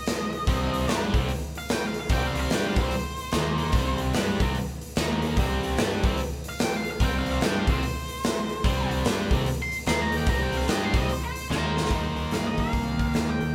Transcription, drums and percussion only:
0.06 snare, open hi-hat
0.33 open hi-hat
0.47 kick, open hi-hat
0.74 open hi-hat
0.88 snare, open hi-hat
1.14 kick, open hi-hat
1.28 open hi-hat
1.55 open hi-hat
1.69 snare, open hi-hat
1.94 open hi-hat
2.09 kick, open hi-hat
2.35 open hi-hat
2.50 snare, open hi-hat
2.76 kick, open hi-hat
2.91 open hi-hat
3.17 open hi-hat
3.32 snare, open hi-hat
3.58 open hi-hat
3.72 kick, open hi-hat
3.98 open hi-hat
4.13 snare, open hi-hat
4.40 kick, open hi-hat
4.55 open hi-hat
4.81 open hi-hat
4.96 snare, open hi-hat
5.22 open hi-hat
5.37 kick, open hi-hat
5.63 open hi-hat
5.77 snare, open hi-hat
6.03 kick, open hi-hat
6.17 open hi-hat
6.44 open hi-hat
6.59 snare, open hi-hat
6.85 open hi-hat
7.00 kick, open hi-hat
7.26 open hi-hat
7.41 snare, open hi-hat
7.67 kick, open hi-hat
7.83 open hi-hat
8.08 open hi-hat
8.24 snare, open hi-hat
8.49 open hi-hat
8.64 kick, open hi-hat
8.91 open hi-hat
9.05 snare, open hi-hat
9.31 kick, open hi-hat
9.46 open hi-hat
9.72 open hi-hat
9.86 snare, open hi-hat
10.12 open hi-hat
10.26 kick, open hi-hat
10.52 open hi-hat
10.61 snare
10.68 snare, open hi-hat
10.94 kick, open hi-hat
11.10 open hi-hat
11.36 open hi-hat
11.51 snare
11.77 snare
11.85 snare
11.90 kick, open hi-hat
12.17 open hi-hat
12.31 snare, open hi-hat
12.57 kick, open hi-hat
12.73 kick, open hi-hat
12.99 kick, open hi-hat
13.14 snare, open hi-hat
13.41 open hi-hat

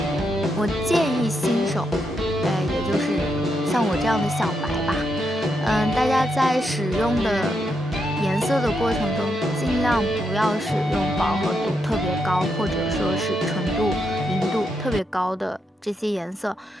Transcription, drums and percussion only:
0.19 kick
0.43 snare, open hi-hat
0.68 kick
0.93 snare, open hi-hat
1.43 snare, open hi-hat
1.92 kick, snare, open hi-hat
2.18 kick
2.43 snare, open hi-hat
2.68 kick
2.93 snare, open hi-hat
3.18 kick
3.43 snare
3.68 snare
3.81 snare
3.92 kick, crash
4.18 ride
4.42 snare, ride
4.67 kick, ride
4.92 kick, ride
5.17 ride
5.42 snare, ride
5.67 kick, ride
5.92 kick, ride
6.17 ride
6.42 snare, ride
6.68 ride
6.92 kick, ride
7.17 kick, ride
7.42 snare, ride
7.68 ride
7.92 kick, ride
8.17 ride
8.41 snare, ride
8.67 kick, ride
8.91 kick, ride
9.17 ride
9.41 snare, ride
9.67 kick, ride
9.92 kick, ride
10.17 ride
10.42 snare, ride
10.67 ride
10.92 kick, ride
11.17 kick, ride
11.43 snare, ride
11.67 ride
11.92 kick, ride
12.17 ride
12.41 snare, ride
12.66 kick, ride
12.91 kick, ride
13.16 ride
13.41 snare, ride
13.67 kick, ride
13.91 kick, ride
14.17 ride
14.42 snare, ride
14.67 ride
14.92 kick, ride

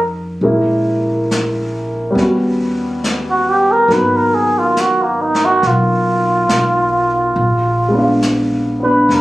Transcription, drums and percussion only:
0.44 brush sweep
1.31 snare, hi-hat pedal
2.17 brush sweep, snare
3.04 snare, hi-hat pedal
3.90 brush sweep, snare
4.77 snare, hi-hat pedal
5.35 snare
5.63 brush sweep, snare
6.49 snare, hi-hat pedal
7.36 brush sweep
8.22 snare, hi-hat pedal
9.10 brush sweep, snare

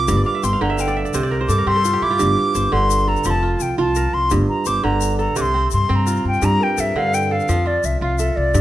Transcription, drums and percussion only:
0.08 shaker
0.43 shaker
0.78 shaker
0.87 shaker
1.06 shaker
1.14 shaker
1.49 shaker
1.85 shaker
2.19 shaker
2.55 shaker
2.90 shaker
3.16 shaker
3.24 shaker
3.60 shaker
3.95 shaker
4.30 shaker
4.65 shaker
5.01 shaker
5.19 shaker
5.36 shaker
5.71 shaker
6.07 shaker
6.16 shaker
6.33 shaker
6.42 shaker
6.78 shaker
7.14 shaker
7.22 shaker
7.40 shaker
7.48 shaker
7.83 shaker
8.19 shaker
8.55 shaker

